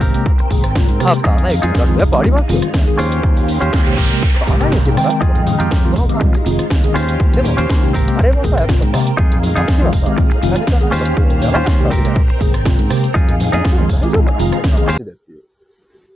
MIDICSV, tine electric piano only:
0, 0, Header, 1, 2, 480
1, 0, Start_track
1, 0, Key_signature, -4, "minor"
1, 0, Tempo, 495868
1, 1211, Time_signature, 4, 2, 24, 8
1, 14499, End_track
2, 0, Start_track
2, 0, Title_t, "Tine electric piano"
2, 0, Program_c, 0, 4
2, 0, Note_on_c, 0, 48, 86
2, 0, Note_on_c, 0, 56, 78
2, 0, Note_on_c, 0, 58, 78
2, 0, Note_on_c, 0, 67, 92
2, 107, Note_off_c, 0, 48, 0
2, 108, Note_off_c, 0, 56, 0
2, 110, Note_off_c, 0, 58, 0
2, 111, Note_off_c, 0, 67, 0
2, 137, Note_on_c, 0, 48, 81
2, 139, Note_on_c, 0, 56, 69
2, 142, Note_on_c, 0, 58, 73
2, 145, Note_on_c, 0, 67, 88
2, 227, Note_off_c, 0, 48, 0
2, 228, Note_off_c, 0, 56, 0
2, 229, Note_off_c, 0, 58, 0
2, 231, Note_off_c, 0, 67, 0
2, 487, Note_on_c, 0, 48, 79
2, 490, Note_on_c, 0, 56, 73
2, 492, Note_on_c, 0, 58, 72
2, 495, Note_on_c, 0, 68, 86
2, 590, Note_off_c, 0, 48, 0
2, 591, Note_off_c, 0, 56, 0
2, 593, Note_off_c, 0, 58, 0
2, 594, Note_off_c, 0, 68, 0
2, 728, Note_on_c, 0, 48, 75
2, 730, Note_on_c, 0, 56, 67
2, 732, Note_on_c, 0, 58, 67
2, 735, Note_on_c, 0, 65, 84
2, 830, Note_off_c, 0, 48, 0
2, 832, Note_off_c, 0, 56, 0
2, 833, Note_off_c, 0, 58, 0
2, 834, Note_off_c, 0, 65, 0
2, 968, Note_on_c, 0, 48, 78
2, 972, Note_on_c, 0, 56, 72
2, 974, Note_on_c, 0, 58, 72
2, 976, Note_on_c, 0, 67, 86
2, 1127, Note_off_c, 0, 48, 0
2, 1129, Note_off_c, 0, 56, 0
2, 1130, Note_off_c, 0, 58, 0
2, 1131, Note_off_c, 0, 67, 0
2, 1814, Note_on_c, 0, 51, 90
2, 1816, Note_on_c, 0, 56, 84
2, 1820, Note_on_c, 0, 60, 86
2, 1822, Note_on_c, 0, 65, 99
2, 1905, Note_off_c, 0, 51, 0
2, 1907, Note_off_c, 0, 56, 0
2, 1908, Note_off_c, 0, 60, 0
2, 1909, Note_off_c, 0, 65, 0
2, 2055, Note_on_c, 0, 51, 88
2, 2058, Note_on_c, 0, 56, 84
2, 2061, Note_on_c, 0, 60, 83
2, 2063, Note_on_c, 0, 67, 99
2, 2146, Note_off_c, 0, 51, 0
2, 2148, Note_off_c, 0, 56, 0
2, 2149, Note_off_c, 0, 60, 0
2, 2150, Note_off_c, 0, 67, 0
2, 2169, Note_on_c, 0, 51, 84
2, 2172, Note_on_c, 0, 56, 80
2, 2174, Note_on_c, 0, 60, 77
2, 2177, Note_on_c, 0, 65, 93
2, 2271, Note_off_c, 0, 51, 0
2, 2272, Note_off_c, 0, 56, 0
2, 2273, Note_off_c, 0, 60, 0
2, 2275, Note_off_c, 0, 65, 0
2, 2409, Note_on_c, 0, 51, 76
2, 2412, Note_on_c, 0, 56, 69
2, 2416, Note_on_c, 0, 60, 68
2, 2418, Note_on_c, 0, 65, 84
2, 2568, Note_off_c, 0, 51, 0
2, 2569, Note_off_c, 0, 56, 0
2, 2571, Note_off_c, 0, 60, 0
2, 2572, Note_off_c, 0, 65, 0
2, 2775, Note_on_c, 0, 51, 83
2, 2779, Note_on_c, 0, 56, 75
2, 2781, Note_on_c, 0, 60, 76
2, 2784, Note_on_c, 0, 68, 92
2, 2876, Note_off_c, 0, 51, 0
2, 2878, Note_off_c, 0, 56, 0
2, 2879, Note_off_c, 0, 60, 0
2, 2880, Note_off_c, 0, 68, 0
2, 3734, Note_on_c, 0, 48, 87
2, 3737, Note_on_c, 0, 56, 81
2, 3740, Note_on_c, 0, 58, 82
2, 3743, Note_on_c, 0, 67, 100
2, 3946, Note_off_c, 0, 48, 0
2, 3948, Note_off_c, 0, 56, 0
2, 3949, Note_off_c, 0, 58, 0
2, 3950, Note_off_c, 0, 67, 0
2, 3976, Note_on_c, 0, 48, 80
2, 3979, Note_on_c, 0, 56, 70
2, 3981, Note_on_c, 0, 58, 69
2, 3984, Note_on_c, 0, 67, 89
2, 4066, Note_off_c, 0, 48, 0
2, 4068, Note_off_c, 0, 56, 0
2, 4069, Note_off_c, 0, 58, 0
2, 4070, Note_off_c, 0, 67, 0
2, 4327, Note_on_c, 0, 48, 79
2, 4329, Note_on_c, 0, 56, 72
2, 4333, Note_on_c, 0, 58, 73
2, 4335, Note_on_c, 0, 67, 90
2, 4430, Note_off_c, 0, 48, 0
2, 4431, Note_off_c, 0, 56, 0
2, 4433, Note_off_c, 0, 58, 0
2, 4434, Note_off_c, 0, 67, 0
2, 4452, Note_on_c, 0, 48, 86
2, 4455, Note_on_c, 0, 56, 76
2, 4458, Note_on_c, 0, 58, 78
2, 4461, Note_on_c, 0, 67, 93
2, 4541, Note_off_c, 0, 48, 0
2, 4542, Note_off_c, 0, 56, 0
2, 4544, Note_off_c, 0, 58, 0
2, 4545, Note_off_c, 0, 67, 0
2, 4566, Note_on_c, 0, 48, 90
2, 4569, Note_on_c, 0, 56, 86
2, 4572, Note_on_c, 0, 58, 88
2, 4575, Note_on_c, 0, 70, 103
2, 4669, Note_off_c, 0, 48, 0
2, 4671, Note_off_c, 0, 56, 0
2, 4672, Note_off_c, 0, 58, 0
2, 4674, Note_off_c, 0, 70, 0
2, 4695, Note_on_c, 0, 48, 73
2, 4698, Note_on_c, 0, 56, 66
2, 4701, Note_on_c, 0, 58, 68
2, 4703, Note_on_c, 0, 68, 83
2, 4793, Note_off_c, 0, 48, 0
2, 4794, Note_off_c, 0, 56, 0
2, 4796, Note_off_c, 0, 58, 0
2, 4796, Note_off_c, 0, 68, 0
2, 4804, Note_on_c, 0, 51, 93
2, 4809, Note_on_c, 0, 56, 85
2, 4814, Note_on_c, 0, 60, 85
2, 4819, Note_on_c, 0, 79, 101
2, 5624, Note_off_c, 0, 51, 0
2, 5627, Note_off_c, 0, 56, 0
2, 5630, Note_off_c, 0, 60, 0
2, 5632, Note_off_c, 0, 79, 0
2, 5655, Note_on_c, 0, 51, 91
2, 5658, Note_on_c, 0, 56, 85
2, 5661, Note_on_c, 0, 60, 85
2, 5663, Note_on_c, 0, 65, 104
2, 5746, Note_off_c, 0, 51, 0
2, 5747, Note_off_c, 0, 56, 0
2, 5749, Note_off_c, 0, 60, 0
2, 5750, Note_off_c, 0, 65, 0
2, 5892, Note_on_c, 0, 51, 92
2, 5895, Note_on_c, 0, 56, 83
2, 5897, Note_on_c, 0, 60, 87
2, 5899, Note_on_c, 0, 67, 98
2, 5984, Note_off_c, 0, 51, 0
2, 5986, Note_off_c, 0, 56, 0
2, 5987, Note_off_c, 0, 60, 0
2, 5988, Note_off_c, 0, 67, 0
2, 6006, Note_on_c, 0, 51, 82
2, 6008, Note_on_c, 0, 56, 78
2, 6013, Note_on_c, 0, 60, 75
2, 6015, Note_on_c, 0, 65, 91
2, 6109, Note_off_c, 0, 51, 0
2, 6111, Note_off_c, 0, 56, 0
2, 6113, Note_off_c, 0, 60, 0
2, 6114, Note_off_c, 0, 65, 0
2, 6245, Note_on_c, 0, 51, 78
2, 6247, Note_on_c, 0, 56, 71
2, 6250, Note_on_c, 0, 60, 71
2, 6253, Note_on_c, 0, 65, 87
2, 6406, Note_off_c, 0, 51, 0
2, 6407, Note_off_c, 0, 56, 0
2, 6408, Note_off_c, 0, 60, 0
2, 6410, Note_off_c, 0, 65, 0
2, 6614, Note_on_c, 0, 51, 85
2, 6618, Note_on_c, 0, 56, 75
2, 6619, Note_on_c, 0, 60, 73
2, 6622, Note_on_c, 0, 68, 94
2, 6715, Note_off_c, 0, 51, 0
2, 6717, Note_off_c, 0, 56, 0
2, 6718, Note_off_c, 0, 60, 0
2, 6719, Note_off_c, 0, 68, 0
2, 7573, Note_on_c, 0, 48, 89
2, 7575, Note_on_c, 0, 56, 82
2, 7579, Note_on_c, 0, 58, 81
2, 7581, Note_on_c, 0, 67, 96
2, 7785, Note_off_c, 0, 48, 0
2, 7786, Note_off_c, 0, 56, 0
2, 7788, Note_off_c, 0, 58, 0
2, 7789, Note_off_c, 0, 67, 0
2, 7814, Note_on_c, 0, 48, 77
2, 7816, Note_on_c, 0, 56, 74
2, 7820, Note_on_c, 0, 58, 74
2, 7821, Note_on_c, 0, 67, 86
2, 7905, Note_off_c, 0, 48, 0
2, 7907, Note_off_c, 0, 56, 0
2, 7908, Note_off_c, 0, 58, 0
2, 7909, Note_off_c, 0, 67, 0
2, 8167, Note_on_c, 0, 48, 77
2, 8169, Note_on_c, 0, 56, 73
2, 8171, Note_on_c, 0, 58, 68
2, 8174, Note_on_c, 0, 68, 86
2, 8270, Note_off_c, 0, 48, 0
2, 8271, Note_off_c, 0, 56, 0
2, 8272, Note_off_c, 0, 58, 0
2, 8274, Note_off_c, 0, 68, 0
2, 8406, Note_on_c, 0, 48, 75
2, 8408, Note_on_c, 0, 56, 71
2, 8410, Note_on_c, 0, 58, 69
2, 8413, Note_on_c, 0, 65, 84
2, 8509, Note_off_c, 0, 48, 0
2, 8510, Note_off_c, 0, 56, 0
2, 8511, Note_off_c, 0, 58, 0
2, 8513, Note_off_c, 0, 65, 0
2, 8646, Note_on_c, 0, 48, 78
2, 8650, Note_on_c, 0, 56, 72
2, 8652, Note_on_c, 0, 58, 70
2, 8655, Note_on_c, 0, 67, 85
2, 8806, Note_off_c, 0, 48, 0
2, 8808, Note_off_c, 0, 56, 0
2, 8809, Note_off_c, 0, 58, 0
2, 8810, Note_off_c, 0, 67, 0
2, 9495, Note_on_c, 0, 51, 93
2, 9498, Note_on_c, 0, 56, 82
2, 9500, Note_on_c, 0, 60, 85
2, 9503, Note_on_c, 0, 65, 101
2, 9586, Note_off_c, 0, 51, 0
2, 9587, Note_off_c, 0, 56, 0
2, 9589, Note_off_c, 0, 60, 0
2, 9590, Note_off_c, 0, 65, 0
2, 9735, Note_on_c, 0, 51, 90
2, 9737, Note_on_c, 0, 56, 81
2, 9741, Note_on_c, 0, 60, 85
2, 9743, Note_on_c, 0, 67, 97
2, 9826, Note_off_c, 0, 51, 0
2, 9827, Note_off_c, 0, 56, 0
2, 9829, Note_off_c, 0, 60, 0
2, 9830, Note_off_c, 0, 67, 0
2, 9846, Note_on_c, 0, 51, 85
2, 9848, Note_on_c, 0, 56, 79
2, 9851, Note_on_c, 0, 60, 79
2, 9854, Note_on_c, 0, 65, 92
2, 9950, Note_off_c, 0, 51, 0
2, 9951, Note_off_c, 0, 56, 0
2, 9952, Note_off_c, 0, 60, 0
2, 9954, Note_off_c, 0, 65, 0
2, 10086, Note_on_c, 0, 51, 77
2, 10089, Note_on_c, 0, 56, 67
2, 10091, Note_on_c, 0, 60, 69
2, 10094, Note_on_c, 0, 65, 85
2, 10246, Note_off_c, 0, 51, 0
2, 10247, Note_off_c, 0, 56, 0
2, 10248, Note_off_c, 0, 60, 0
2, 10250, Note_off_c, 0, 65, 0
2, 10454, Note_on_c, 0, 51, 83
2, 10457, Note_on_c, 0, 56, 77
2, 10460, Note_on_c, 0, 60, 76
2, 10463, Note_on_c, 0, 68, 91
2, 10556, Note_off_c, 0, 51, 0
2, 10557, Note_off_c, 0, 56, 0
2, 10558, Note_off_c, 0, 60, 0
2, 10560, Note_off_c, 0, 68, 0
2, 11414, Note_on_c, 0, 48, 88
2, 11417, Note_on_c, 0, 56, 83
2, 11419, Note_on_c, 0, 58, 81
2, 11422, Note_on_c, 0, 67, 97
2, 11626, Note_off_c, 0, 48, 0
2, 11627, Note_off_c, 0, 56, 0
2, 11628, Note_off_c, 0, 58, 0
2, 11630, Note_off_c, 0, 67, 0
2, 11653, Note_on_c, 0, 48, 81
2, 11657, Note_on_c, 0, 56, 73
2, 11659, Note_on_c, 0, 58, 74
2, 11662, Note_on_c, 0, 67, 87
2, 11745, Note_off_c, 0, 48, 0
2, 11747, Note_off_c, 0, 56, 0
2, 11748, Note_off_c, 0, 58, 0
2, 11749, Note_off_c, 0, 67, 0
2, 12005, Note_on_c, 0, 48, 77
2, 12008, Note_on_c, 0, 56, 72
2, 12011, Note_on_c, 0, 58, 71
2, 12013, Note_on_c, 0, 68, 87
2, 12109, Note_off_c, 0, 48, 0
2, 12111, Note_off_c, 0, 56, 0
2, 12112, Note_off_c, 0, 58, 0
2, 12113, Note_off_c, 0, 68, 0
2, 12246, Note_on_c, 0, 48, 76
2, 12249, Note_on_c, 0, 56, 68
2, 12251, Note_on_c, 0, 58, 66
2, 12253, Note_on_c, 0, 65, 84
2, 12349, Note_off_c, 0, 48, 0
2, 12351, Note_off_c, 0, 56, 0
2, 12352, Note_off_c, 0, 58, 0
2, 12353, Note_off_c, 0, 65, 0
2, 12485, Note_on_c, 0, 48, 77
2, 12488, Note_on_c, 0, 56, 71
2, 12490, Note_on_c, 0, 58, 69
2, 12493, Note_on_c, 0, 67, 85
2, 12645, Note_off_c, 0, 48, 0
2, 12647, Note_off_c, 0, 56, 0
2, 12648, Note_off_c, 0, 58, 0
2, 12649, Note_off_c, 0, 67, 0
2, 13334, Note_on_c, 0, 51, 90
2, 13337, Note_on_c, 0, 56, 85
2, 13339, Note_on_c, 0, 60, 85
2, 13341, Note_on_c, 0, 65, 106
2, 13425, Note_off_c, 0, 51, 0
2, 13427, Note_off_c, 0, 56, 0
2, 13428, Note_off_c, 0, 60, 0
2, 13429, Note_off_c, 0, 65, 0
2, 13575, Note_on_c, 0, 51, 91
2, 13577, Note_on_c, 0, 56, 81
2, 13580, Note_on_c, 0, 60, 81
2, 13582, Note_on_c, 0, 67, 102
2, 13666, Note_off_c, 0, 51, 0
2, 13667, Note_off_c, 0, 56, 0
2, 13669, Note_off_c, 0, 60, 0
2, 13670, Note_off_c, 0, 67, 0
2, 13687, Note_on_c, 0, 51, 86
2, 13689, Note_on_c, 0, 56, 76
2, 13692, Note_on_c, 0, 60, 77
2, 13695, Note_on_c, 0, 65, 93
2, 13790, Note_off_c, 0, 51, 0
2, 13791, Note_off_c, 0, 56, 0
2, 13792, Note_off_c, 0, 60, 0
2, 13794, Note_off_c, 0, 65, 0
2, 13928, Note_on_c, 0, 51, 74
2, 13930, Note_on_c, 0, 56, 71
2, 13932, Note_on_c, 0, 60, 69
2, 13935, Note_on_c, 0, 65, 82
2, 14087, Note_off_c, 0, 51, 0
2, 14088, Note_off_c, 0, 56, 0
2, 14089, Note_off_c, 0, 60, 0
2, 14090, Note_off_c, 0, 65, 0
2, 14296, Note_on_c, 0, 51, 81
2, 14299, Note_on_c, 0, 56, 78
2, 14302, Note_on_c, 0, 60, 79
2, 14305, Note_on_c, 0, 68, 94
2, 14396, Note_off_c, 0, 51, 0
2, 14398, Note_off_c, 0, 56, 0
2, 14399, Note_off_c, 0, 60, 0
2, 14401, Note_off_c, 0, 68, 0
2, 14499, End_track
0, 0, End_of_file